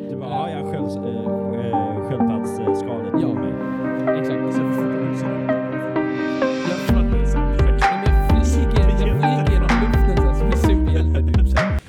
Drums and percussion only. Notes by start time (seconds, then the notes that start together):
6.89 kick
7.59 kick
7.83 clap
8.06 kick
8.30 kick
8.76 kick
9.47 kick, cross-stick
9.70 clap
9.94 kick
10.17 kick
10.52 cross-stick
10.64 kick
11.34 kick
11.58 clap